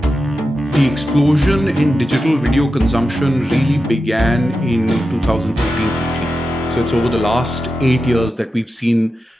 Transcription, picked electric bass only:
\new Staff \with { instrumentName = "Picked electric bass" } { \clef bass \time 4/4 \key e \mixolydian \tempo 4 = 87 d,8 r16 d,4 fis,4~ fis,16 d8 d,16 r16 | fis,8 fis,8 fis,8 r8 fis8. fis,4~ fis,16 | e,,1 | }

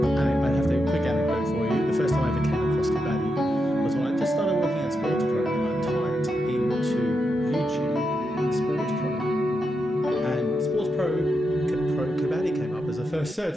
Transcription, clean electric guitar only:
\new Staff \with { instrumentName = "Clean electric guitar" } { \time 4/4 \key d \major \tempo 4 = 72 cis'4 d'8 e'8 fis'8 e'8 fis'8 fis'8 | cis'4 d'8 e'8 fis'8 e'8 fis'8 fis'8 | b4 d'8 e'8 fis'8 e'8 fis'8 fis'8 | <d' fis' a' d''>1 | }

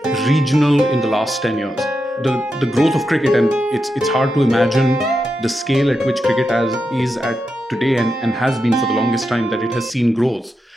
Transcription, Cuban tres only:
\new Staff \with { instrumentName = "Cuban tres" } { \time 4/4 \key bes \minor \tempo 4 = 121 c'4 a'8 c'4 f'4 des'8~ | des'8 aes'8 f'8 aes'4 des''8 aes'4 | c'4 a'8 c'4 f'4 des''8~ | des''8 bes'8 f'8 bes'4 des''8 bes'4 |
c'4 a'8 c'4 f'4 c''8 | }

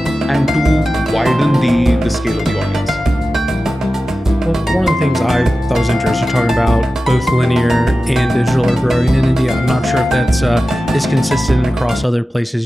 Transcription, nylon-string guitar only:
\new Staff \with { instrumentName = "Nylon-string guitar" } { \time 4/4 \key d \dorian \tempo 4 = 100 << { <f c' e'>16 <f c' e'>8. <f c' e'>8. <f c' e'>8 <f c' e'>8. <f c' e'>8 r16 <f bes d'>16~ | <f bes d'>16 <f bes d'>8. <f bes d'>8 r16 <g bes e'>8 <g bes e'>8. <g bes e'>8. <c' e' a'>16~ | <c' e' a'>16 <c' e' a'>8. <c' e' a'>8. <c' e' a'>8 <c' e' a'>8. <c' e' a'>8. <bes d' g'>16~ | <bes d' g'>16 <bes d' g'>8. <bes d' g'>8 r16 <g cis' e'>8 <g cis' e'>8. <g cis' e'>8. <a c' f'>16~ |
<a c' f'>16 <a c' f'>8. <a c' f'>8. <a c' f'>8 <a c' f'>8. <a c' f'>8. <f a d'>16 | } \\ { d4 a,4 d4 a,4 | g,4 d4 c4 g,4 | f4 c4 f4 c4 | e4 e4 a,4 e4 |
d4 a,4 d4 a,4 | } >> }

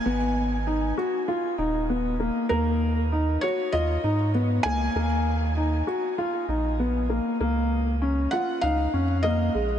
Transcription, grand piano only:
\new Staff \with { instrumentName = "Grand piano" } { \time 4/4 \key dis \minor \tempo 4 = 98 b4 dis'8 fis'8 eis'8 dis'8 b8 ais8 | ais4 dis'8 fis'8 eis'8 dis'8 b8 ais8 | ais4 dis'8 fis'8 eis'8 dis'8 b8 ais8 | ais4 cis'8 eis'8 dis'8 cis'8 ais8 gis8 | }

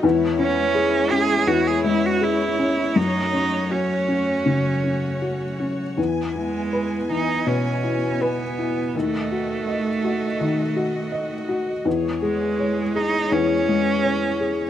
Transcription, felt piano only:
\new Staff \with { instrumentName = "Felt piano" } { \time 4/4 \key cis \minor \tempo 4 = 82 e,8 cis'8 gis'8 cis'8 e,8 gis8 gis'8 cis'8 | fis,8 cis'8 fis'8 cis'8 cis8 cis'8 fis'8 cis'8 | e,8 e'8 b'8 e8 b,8 e'8 b'8 e'8 | dis,8 fis'8 dis''8 fis'8 dis8 fis'8 dis''8 fis'8 |
e,8 gis'8 cis''8 gis'8 e,8 gis8 cis''8 gis'8 | }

